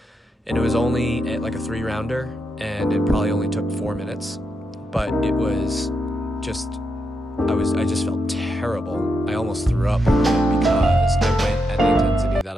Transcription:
0.51 grand piano D#2 D#3 G3 C4
2.79 grand piano G2 F3 A3 B3
5.07 grand piano C2 C3 A#3
5.12 grand piano D#4
7.38 grand piano F2 D#3 A3 G4
8.91 grand piano D#3 G3 F4
9.66 upright bass A#1, brush sweep, kick
10.06 grand piano F3 A3 C4 D4
10.24 grand piano G5, snare, hi-hat pedal
10.63 grand piano E5, snare
10.81 upright bass F1, grand piano F5, brush sweep, kick
11.21 grand piano A4, snare
11.38 grand piano C5, snare, hi-hat pedal
11.78 grand piano F3 A3 A#3 D4 F5
11.96 upright bass G1, grand piano E5, brush sweep, kick
12.35 grand piano D5

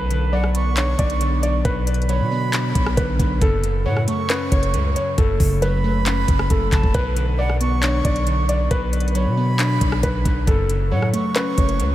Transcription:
Already playing: 808-style bass B1, synth keys B2, grand piano B4
0.10 synth keys D3, closed hi-hat
0.33 synth keys F#3, grand piano D5, flute F#5
0.44 cross-stick
0.55 synth keys B3, flute C#6, closed hi-hat
0.77 synth keys D4, grand piano C#5, clap, closed hi-hat
0.99 808-style bass B1, synth keys B2, grand piano D5, kick, closed hi-hat
1.10 closed hi-hat
1.21 synth keys D3, closed hi-hat
1.43 synth keys F#3, grand piano D5, closed hi-hat
1.65 808-style bass B1, synth keys B2, grand piano B4, kick, closed hi-hat
1.87 synth keys D3, closed hi-hat, open hi-hat
1.94 closed hi-hat
2.02 closed hi-hat
2.09 synth keys F#3, grand piano C#5, flute B5, closed hi-hat
2.20 808-style bass B2
2.31 synth keys B3
2.53 synth keys D4, clap, closed hi-hat
2.75 808-style bass B1, synth keys B2, kick, closed hi-hat
2.86 cross-stick
2.97 808-style bass B1, synth keys D3, grand piano B4, kick, closed hi-hat
3.19 808-style bass B1, synth keys F#3, kick, closed hi-hat
3.41 808-style bass F#1, synth keys F#2, grand piano A4, kick, closed hi-hat
3.64 synth keys C#3, closed hi-hat
3.86 808-style bass A2, synth keys F#3, grand piano C#5, flute F#5
3.97 cross-stick
4.08 synth keys A3, flute C#6, closed hi-hat
4.30 synth keys C#4, grand piano B4, clap, closed hi-hat
4.52 808-style bass F#1, synth keys F#2, grand piano C#5, kick, closed hi-hat
4.63 closed hi-hat
4.74 808-style bass C#2, synth keys C#3, closed hi-hat
4.96 synth keys F#3, grand piano C#5, closed hi-hat
5.18 808-style bass F#1, synth keys F#2, grand piano A4, kick, closed hi-hat
5.40 808-style bass F#1, synth keys C#3, kick, open hi-hat
5.62 synth keys F#3, grand piano B4, flute B5, closed hi-hat
5.84 synth keys A3
6.06 synth keys C#4, clap, closed hi-hat
6.28 808-style bass F#1, synth keys F#2, kick, closed hi-hat
6.39 cross-stick
6.50 808-style bass F#1, synth keys C#3, grand piano A4, kick, closed hi-hat
6.72 808-style bass F#1, synth keys F#3, flute A5, kick, clap, closed hi-hat
6.83 808-style bass F#1, kick
6.94 808-style bass B1, synth keys B2, grand piano B4, kick, closed hi-hat
7.16 synth keys D3, closed hi-hat
7.39 synth keys F#3, grand piano D5, flute F#5
7.49 cross-stick
7.61 synth keys B3, flute C#6, closed hi-hat
7.83 synth keys D4, grand piano C#5, clap, closed hi-hat
8.05 808-style bass B1, synth keys B2, grand piano D5, kick, closed hi-hat
8.16 closed hi-hat
8.27 synth keys D3, closed hi-hat
8.49 synth keys F#3, grand piano D5, closed hi-hat
8.71 808-style bass B1, synth keys B2, grand piano B4, kick, closed hi-hat
8.93 synth keys D3, closed hi-hat, open hi-hat
9.00 closed hi-hat
9.08 closed hi-hat
9.15 synth keys F#3, grand piano C#5, flute B5, closed hi-hat
9.26 808-style bass B2
9.37 synth keys B3
9.59 synth keys D4, clap, closed hi-hat
9.81 808-style bass B1, synth keys B2, kick, closed hi-hat
9.92 cross-stick
10.03 808-style bass B1, synth keys D3, grand piano B4, kick, closed hi-hat
10.25 808-style bass B1, synth keys F#3, kick, closed hi-hat
10.47 808-style bass F#1, synth keys F#2, grand piano A4, kick, closed hi-hat
10.69 synth keys C#3, closed hi-hat
10.92 808-style bass A2, synth keys F#3, grand piano C#5, flute F#5
11.02 cross-stick
11.13 synth keys A3, flute C#6, closed hi-hat
11.36 synth keys C#4, grand piano B4, clap, closed hi-hat
11.57 808-style bass F#1, synth keys F#2, grand piano C#5, kick, closed hi-hat
11.69 closed hi-hat
11.80 808-style bass C#2, synth keys C#3, closed hi-hat

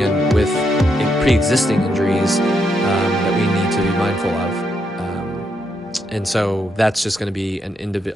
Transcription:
Already playing: analog synth pad D3 A3 F#4
0.05 grand piano D4, closed hi-hat
0.19 closed hi-hat
0.31 grand piano F#4, kick, closed hi-hat
0.55 grand piano D4, closed hi-hat
0.79 grand piano C4, kick, closed hi-hat
1.04 grand piano D4, closed hi-hat
1.17 closed hi-hat
1.29 grand piano D4, kick, closed hi-hat
1.53 grand piano C4, closed hi-hat
1.78 analog synth pad F3 A#3 G4, grand piano G3 A#3
1.86 grand piano D4
1.90 grand piano G4

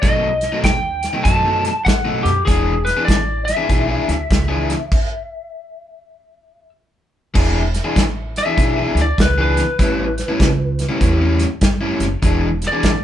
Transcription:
0.02 upright bass B1, overdriven electric guitar B2 F#3 A3 D#4, lead electric guitar D#5, kick, snare, closed hi-hat
0.41 snare, closed hi-hat
0.52 overdriven electric guitar B2 F#3 A3 D#4
0.64 upright bass D#2, lead electric guitar G5, kick, snare, closed hi-hat
1.03 snare, closed hi-hat
1.13 overdriven electric guitar B2 F#3 A3 D#4
1.24 upright bass F#2, overdriven electric guitar B2 F#3 A3 D#4, lead electric guitar A5, kick, snare, closed hi-hat
1.45 overdriven electric guitar B2 F#3 A3 D#4
1.65 snare, closed hi-hat
1.85 upright bass A2, lead electric guitar F#5, kick, snare, closed hi-hat
2.05 overdriven electric guitar B2 F#3 A3 D#4
2.23 upright bass F#2, lead electric guitar G4, snare, closed hi-hat
2.45 upright bass E1, overdriven electric guitar E3 B3 D4 G#4, lead electric guitar G#4, kick, closed hi-hat
2.49 snare
2.85 lead electric guitar B4, snare, closed hi-hat
2.97 overdriven electric guitar E3 B3 D4 G#4
3.05 upright bass A1, lead electric guitar D5, kick
3.09 snare, closed hi-hat
3.45 lead electric guitar E5, closed hi-hat
3.49 snare
3.57 overdriven electric guitar E3 B3 D4 G#4
3.68 upright bass B1, overdriven electric guitar E3 B3 D4 G#4, kick, snare, closed hi-hat
3.88 overdriven electric guitar E3 B3 D4 G#4
4.08 upright bass D2, snare, closed hi-hat
4.30 upright bass C#2, kick, snare, closed hi-hat
4.48 overdriven electric guitar E3 B3 D4 G#4
4.70 snare, closed hi-hat
4.92 kick, crash
7.34 upright bass E1, overdriven electric guitar E3 B3 D4 G#4, kick, snare, crash
7.74 snare, closed hi-hat
7.84 overdriven electric guitar E3 B3 D4 G#4
7.96 upright bass A1, kick, snare, closed hi-hat
8.36 lead electric guitar E5, snare, closed hi-hat
8.46 overdriven electric guitar E3 B3 D4 G#4
8.58 upright bass B1, overdriven electric guitar E3 B3 D4 G#4, kick, snare, closed hi-hat
8.77 overdriven electric guitar E3 B3 D4 G#4
8.95 upright bass D2, snare, closed hi-hat
9.02 lead electric guitar D5
9.18 upright bass C#2, lead electric guitar B4, kick, snare, closed hi-hat
9.38 overdriven electric guitar E3 B3 D4 G#4, lead electric guitar B4
9.57 snare, closed hi-hat
9.79 upright bass A1, overdriven electric guitar A2 G3 C#4 E4, kick, snare, closed hi-hat
10.18 snare, closed hi-hat
10.28 overdriven electric guitar A2 G3 C#4 E4
10.40 upright bass C#2, kick, snare, closed hi-hat
10.79 snare, closed hi-hat
10.89 overdriven electric guitar A2 G3 C#4 E4
11.01 upright bass E2, overdriven electric guitar A2 G3 C#4 E4, kick, snare, closed hi-hat
11.20 overdriven electric guitar A2 G3 C#4 E4
11.39 snare, closed hi-hat
11.61 upright bass G2, kick, snare, closed hi-hat
11.81 overdriven electric guitar A2 G3 C#4 E4
12.00 upright bass F#1, snare, closed hi-hat
12.22 upright bass E1, overdriven electric guitar E3 B3 D4 G#4, kick, snare, closed hi-hat
12.62 snare, closed hi-hat
12.68 lead electric guitar D5
12.72 overdriven electric guitar E3 B3 D4 G#4
12.83 upright bass A1, kick, snare, closed hi-hat

